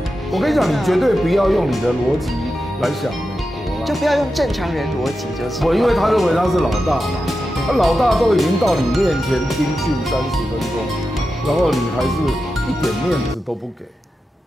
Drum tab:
TB |----------------|----------------|----------------|--x-x-x-x-x-x-x-|
SD |----o-------o---|----o-------o---|----o-------o---|----o-------o---|
T1 |----------------|----------------|-------------o--|----------------|
T2 |----------------|----------------|--------------o-|----------------|
FT |o-----o-o------o|o-----o-o------o|o--o--o-o------o|o--o--o-o------o|
BD |o---------o-----|o-------o-o-----|o-------o-o-----|o-------o-o-----|

TB |--x-x-x-x-x-x-x-|--x-x-x-x-x-x-x-|
SD |----o-------o---|----o-------o---|
T1 |----------------|----------------|
T2 |----------------|----------------|
FT |o--o--o-o------o|o--o--o-o------o|
BD |o---------o-----|o-------o-o-----|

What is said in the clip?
我跟你讲，你绝对不要用你的逻辑来想美国了，就不要用正常人逻辑就是。我因为他认为他是老大嘛， 啊老大都已经到你面前听训三十分钟，然后你还是一点面子都不给，